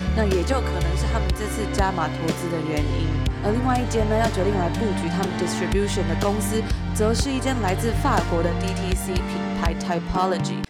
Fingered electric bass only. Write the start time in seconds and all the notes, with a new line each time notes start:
0.07 D2
0.81 C2
2.77 F#1
3.26 G1
4.00 G1
5.72 G1
6.70 F1
7.20 G1
7.93 G1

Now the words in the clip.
那也就可能是他们这次加码投资的原因。而另外一间呢，要决定来布局他们 distribution 的公司，则是一间来自法国的 DTC 品牌 Typology。